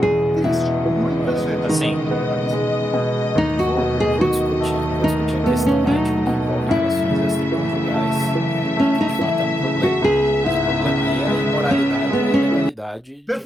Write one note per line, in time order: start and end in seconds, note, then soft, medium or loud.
0.00 3.32 E2 soft
0.00 3.32 B2 medium
0.00 3.32 C#3 medium
0.00 3.33 G#3 medium
0.00 0.41 G#4 medium
0.00 6.66 D#5 medium
0.44 2.07 B2 soft
0.44 1.69 E4 medium
0.86 2.48 E3 soft
1.27 2.10 B3 soft
1.69 3.32 D#3 soft
1.69 2.90 D#4 medium
2.11 3.32 B3 soft
2.52 3.33 G#3 soft
2.94 3.34 B2 soft
3.35 6.65 D#2 soft
3.35 6.66 D#2 medium
3.35 6.66 B2 medium
3.35 9.99 F#3 medium
3.35 9.99 A3 medium
3.35 3.58 D#4 medium
3.59 3.97 F#4 medium
3.77 5.40 B2 soft
4.00 4.21 G#4 medium
4.19 5.01 D#3 soft
4.19 5.06 F#4 medium
4.60 5.42 A3 soft
5.03 6.65 D#3 soft
5.03 5.46 D#4 medium
5.44 6.65 A3 soft
5.44 5.64 B3 medium
5.66 5.85 C#4 medium
5.85 6.66 F#3 soft
5.85 6.70 D#4 medium
6.27 6.68 B2 soft
6.69 9.98 F#2 soft
6.69 9.99 C#3 medium
6.69 8.79 E4 medium
6.69 12.69 E5 medium
7.10 8.73 C#3 soft
7.52 8.34 E3 soft
7.94 8.75 A3 soft
8.35 9.17 E3 soft
8.77 9.98 A3 soft
8.77 8.98 C#4 medium
9.01 9.06 D#4 medium
9.19 10.00 E3 soft
9.19 9.85 E4 medium
9.61 10.01 C#3 soft
9.83 10.04 F#4 medium
10.02 12.69 C#2 soft
10.02 12.69 C#3 medium
10.02 12.69 G#3 medium
10.02 12.69 B3 medium
10.02 10.42 G#4 medium
10.44 12.07 G#2 soft
10.44 11.66 E4 medium
10.85 11.67 C#3 soft
11.27 12.09 G#3 soft
11.69 12.69 C#3 soft
11.69 12.13 C#4 medium
12.10 12.69 G#3 soft
12.10 12.33 B3 medium
12.34 12.69 C#4 medium
12.52 12.69 E3 soft